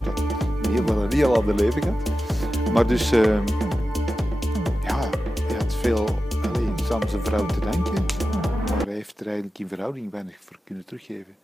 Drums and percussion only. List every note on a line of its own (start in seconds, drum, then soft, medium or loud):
0.06 low bongo medium
0.17 closed hi-hat medium
0.17 cabasa medium
0.30 closed hi-hat soft
0.30 low bongo soft
0.30 cabasa soft
0.41 kick loud
0.41 closed hi-hat soft
0.41 cabasa medium
0.64 closed hi-hat medium
0.64 low bongo medium
0.64 cabasa medium
0.77 closed hi-hat soft
0.77 mid tom medium
0.77 cabasa soft
0.88 kick loud
0.88 closed hi-hat soft
0.88 low bongo soft
0.88 cabasa medium
1.11 closed hi-hat medium
1.11 cabasa loud
1.24 closed hi-hat soft
1.24 low bongo medium
1.24 cabasa soft
1.35 kick loud
1.35 cross-stick loud
1.35 closed hi-hat soft
1.35 cabasa soft
1.48 low bongo soft
1.58 closed hi-hat medium
1.58 cabasa loud
1.71 closed hi-hat soft
1.71 cabasa soft
1.82 kick loud
1.82 closed hi-hat soft
1.82 low bongo medium
1.82 cabasa medium
2.06 closed hi-hat medium
2.06 low bongo soft
2.06 cabasa loud
2.19 closed hi-hat soft
2.19 cabasa soft
2.30 kick loud
2.30 closed hi-hat soft
2.30 cabasa medium
2.43 low bongo medium
2.53 closed hi-hat medium
2.53 cabasa medium
2.66 closed hi-hat soft
2.66 mid tom medium
2.66 low bongo soft
2.66 cabasa soft
2.77 kick loud
2.77 closed hi-hat soft
2.77 cabasa medium
2.90 closed hi-hat soft
2.90 mid tom medium
3.00 closed hi-hat medium
3.00 low bongo medium
3.00 cabasa medium
3.14 closed hi-hat soft
3.14 cabasa soft
3.24 kick loud
3.24 cross-stick loud
3.24 closed hi-hat soft
3.24 low bongo soft
3.24 cabasa medium
3.48 closed hi-hat loud
3.48 cabasa medium
3.61 closed hi-hat soft
3.61 mid tom medium
3.61 low bongo medium
3.61 cabasa soft
3.71 kick loud
3.71 closed hi-hat soft
3.71 low bongo soft
3.71 cabasa soft
3.95 closed hi-hat medium
3.95 cabasa medium
4.08 closed hi-hat soft
4.08 low bongo medium
4.08 cabasa soft
4.18 kick loud
4.18 closed hi-hat medium
4.18 cabasa soft
4.32 low bongo soft
4.42 closed hi-hat medium
4.42 cabasa medium
4.55 closed hi-hat soft
4.55 mid tom medium
4.55 cabasa soft
4.66 kick loud
4.66 closed hi-hat soft
4.66 low bongo medium
4.66 cabasa medium
4.89 closed hi-hat medium
4.89 low bongo soft
4.89 cabasa medium
5.02 closed hi-hat soft
5.02 cabasa soft
5.13 kick loud
5.13 cross-stick loud
5.13 closed hi-hat soft
5.13 cabasa medium
5.26 low bongo medium
5.37 closed hi-hat medium
5.37 cabasa medium
5.50 closed hi-hat soft
5.50 low bongo soft
5.50 cabasa soft
5.60 kick loud
5.60 closed hi-hat medium
5.60 cabasa soft
5.84 closed hi-hat medium
5.84 low bongo medium
5.84 cabasa medium
5.97 closed hi-hat soft
5.97 cabasa soft
6.08 kick loud
6.08 closed hi-hat medium
6.08 low bongo soft
6.08 cabasa medium
6.31 closed hi-hat medium
6.31 cabasa medium
6.44 closed hi-hat soft
6.44 mid tom medium
6.44 low bongo medium
6.44 cabasa soft
6.55 kick loud
6.55 closed hi-hat soft
6.55 cabasa soft
6.68 mid tom medium
6.68 low bongo soft
6.78 closed hi-hat medium
6.78 cabasa medium
6.91 closed hi-hat soft
6.91 cabasa soft
7.02 kick loud
7.02 cross-stick loud
7.02 closed hi-hat soft
7.02 low bongo medium
7.02 cabasa soft
7.26 closed hi-hat medium
7.26 low bongo soft
7.26 cabasa medium
7.38 closed hi-hat soft
7.38 mid tom medium
7.38 cabasa soft
7.49 kick loud
7.49 closed hi-hat medium
7.49 cabasa medium
7.62 low bongo medium
7.73 closed hi-hat medium
7.73 cabasa medium
7.86 closed hi-hat soft
7.86 low bongo soft
7.86 cabasa soft
7.96 kick loud
7.96 closed hi-hat medium
7.96 cabasa soft
8.20 closed hi-hat medium
8.20 low bongo medium
8.20 cabasa medium
8.33 closed hi-hat soft
8.33 mid tom medium
8.33 cabasa soft
8.44 kick loud
8.44 closed hi-hat medium
8.44 low bongo soft
8.44 cabasa medium
8.67 closed hi-hat medium
8.67 cabasa medium
8.80 closed hi-hat soft
8.80 low bongo medium
8.80 cabasa soft